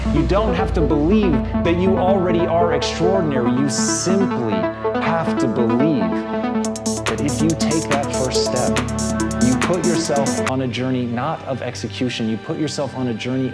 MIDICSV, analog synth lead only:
0, 0, Header, 1, 2, 480
1, 0, Start_track
1, 0, Tempo, 425532
1, 1737, Time_signature, 4, 2, 24, 8
1, 11830, End_track
2, 0, Start_track
2, 0, Title_t, "Analog synth lead"
2, 0, Program_c, 0, 81
2, 56, Note_on_c, 0, 57, 77
2, 124, Note_off_c, 0, 57, 0
2, 181, Note_on_c, 0, 64, 76
2, 219, Note_off_c, 0, 64, 0
2, 421, Note_on_c, 0, 57, 76
2, 459, Note_off_c, 0, 57, 0
2, 536, Note_on_c, 0, 59, 97
2, 577, Note_off_c, 0, 59, 0
2, 661, Note_on_c, 0, 57, 98
2, 699, Note_off_c, 0, 57, 0
2, 901, Note_on_c, 0, 57, 76
2, 964, Note_off_c, 0, 57, 0
2, 1016, Note_on_c, 0, 64, 77
2, 1057, Note_off_c, 0, 64, 0
2, 1256, Note_on_c, 0, 57, 81
2, 1297, Note_off_c, 0, 57, 0
2, 1381, Note_on_c, 0, 59, 101
2, 1419, Note_off_c, 0, 59, 0
2, 1496, Note_on_c, 0, 57, 99
2, 1537, Note_off_c, 0, 57, 0
2, 1736, Note_on_c, 0, 57, 80
2, 1804, Note_off_c, 0, 57, 0
2, 1861, Note_on_c, 0, 64, 76
2, 1899, Note_off_c, 0, 64, 0
2, 2101, Note_on_c, 0, 57, 76
2, 2139, Note_off_c, 0, 57, 0
2, 2216, Note_on_c, 0, 59, 97
2, 2257, Note_off_c, 0, 59, 0
2, 2341, Note_on_c, 0, 57, 101
2, 2379, Note_off_c, 0, 57, 0
2, 2581, Note_on_c, 0, 57, 77
2, 2644, Note_off_c, 0, 57, 0
2, 2696, Note_on_c, 0, 64, 82
2, 2737, Note_off_c, 0, 64, 0
2, 2937, Note_on_c, 0, 57, 81
2, 2977, Note_off_c, 0, 57, 0
2, 3061, Note_on_c, 0, 59, 99
2, 3099, Note_off_c, 0, 59, 0
2, 3176, Note_on_c, 0, 57, 100
2, 3217, Note_off_c, 0, 57, 0
2, 3416, Note_on_c, 0, 57, 77
2, 3484, Note_off_c, 0, 57, 0
2, 3542, Note_on_c, 0, 64, 78
2, 3579, Note_off_c, 0, 64, 0
2, 3781, Note_on_c, 0, 57, 75
2, 3819, Note_off_c, 0, 57, 0
2, 3896, Note_on_c, 0, 59, 102
2, 3937, Note_off_c, 0, 59, 0
2, 4021, Note_on_c, 0, 57, 99
2, 4059, Note_off_c, 0, 57, 0
2, 4261, Note_on_c, 0, 57, 75
2, 4324, Note_off_c, 0, 57, 0
2, 4377, Note_on_c, 0, 64, 75
2, 4417, Note_off_c, 0, 64, 0
2, 4617, Note_on_c, 0, 57, 84
2, 4657, Note_off_c, 0, 57, 0
2, 4741, Note_on_c, 0, 59, 104
2, 4779, Note_off_c, 0, 59, 0
2, 4857, Note_on_c, 0, 57, 103
2, 4897, Note_off_c, 0, 57, 0
2, 5096, Note_on_c, 0, 57, 80
2, 5164, Note_off_c, 0, 57, 0
2, 5221, Note_on_c, 0, 64, 77
2, 5259, Note_off_c, 0, 64, 0
2, 5461, Note_on_c, 0, 57, 75
2, 5499, Note_off_c, 0, 57, 0
2, 5576, Note_on_c, 0, 59, 98
2, 5617, Note_off_c, 0, 59, 0
2, 5701, Note_on_c, 0, 57, 102
2, 5739, Note_off_c, 0, 57, 0
2, 5941, Note_on_c, 0, 57, 77
2, 6004, Note_off_c, 0, 57, 0
2, 6056, Note_on_c, 0, 64, 81
2, 6097, Note_off_c, 0, 64, 0
2, 6296, Note_on_c, 0, 57, 76
2, 6337, Note_off_c, 0, 57, 0
2, 6421, Note_on_c, 0, 59, 97
2, 6459, Note_off_c, 0, 59, 0
2, 6536, Note_on_c, 0, 57, 103
2, 6577, Note_off_c, 0, 57, 0
2, 6777, Note_on_c, 0, 57, 81
2, 6844, Note_off_c, 0, 57, 0
2, 6901, Note_on_c, 0, 64, 74
2, 6939, Note_off_c, 0, 64, 0
2, 7141, Note_on_c, 0, 57, 75
2, 7179, Note_off_c, 0, 57, 0
2, 7256, Note_on_c, 0, 59, 106
2, 7297, Note_off_c, 0, 59, 0
2, 7381, Note_on_c, 0, 57, 104
2, 7419, Note_off_c, 0, 57, 0
2, 7496, Note_on_c, 0, 57, 96
2, 7537, Note_off_c, 0, 57, 0
2, 7736, Note_on_c, 0, 57, 78
2, 7804, Note_off_c, 0, 57, 0
2, 7861, Note_on_c, 0, 64, 75
2, 7899, Note_off_c, 0, 64, 0
2, 8101, Note_on_c, 0, 57, 75
2, 8139, Note_off_c, 0, 57, 0
2, 8216, Note_on_c, 0, 59, 100
2, 8257, Note_off_c, 0, 59, 0
2, 8341, Note_on_c, 0, 57, 99
2, 8379, Note_off_c, 0, 57, 0
2, 8581, Note_on_c, 0, 57, 75
2, 8644, Note_off_c, 0, 57, 0
2, 8696, Note_on_c, 0, 64, 78
2, 8737, Note_off_c, 0, 64, 0
2, 8936, Note_on_c, 0, 57, 86
2, 8977, Note_off_c, 0, 57, 0
2, 9061, Note_on_c, 0, 59, 102
2, 9099, Note_off_c, 0, 59, 0
2, 9177, Note_on_c, 0, 57, 102
2, 9217, Note_off_c, 0, 57, 0
2, 9417, Note_on_c, 0, 57, 80
2, 9484, Note_off_c, 0, 57, 0
2, 9541, Note_on_c, 0, 64, 76
2, 9579, Note_off_c, 0, 64, 0
2, 9781, Note_on_c, 0, 57, 77
2, 9819, Note_off_c, 0, 57, 0
2, 9896, Note_on_c, 0, 59, 105
2, 9937, Note_off_c, 0, 59, 0
2, 10021, Note_on_c, 0, 57, 102
2, 10059, Note_off_c, 0, 57, 0
2, 10261, Note_on_c, 0, 57, 75
2, 10324, Note_off_c, 0, 57, 0
2, 10376, Note_on_c, 0, 64, 82
2, 10417, Note_off_c, 0, 64, 0
2, 10616, Note_on_c, 0, 57, 80
2, 10657, Note_off_c, 0, 57, 0
2, 10741, Note_on_c, 0, 59, 100
2, 10778, Note_off_c, 0, 59, 0
2, 10856, Note_on_c, 0, 57, 102
2, 10897, Note_off_c, 0, 57, 0
2, 11096, Note_on_c, 0, 57, 81
2, 11164, Note_off_c, 0, 57, 0
2, 11221, Note_on_c, 0, 64, 77
2, 11258, Note_off_c, 0, 64, 0
2, 11461, Note_on_c, 0, 57, 73
2, 11499, Note_off_c, 0, 57, 0
2, 11576, Note_on_c, 0, 59, 96
2, 11617, Note_off_c, 0, 59, 0
2, 11701, Note_on_c, 0, 57, 96
2, 11739, Note_off_c, 0, 57, 0
2, 11830, End_track
0, 0, End_of_file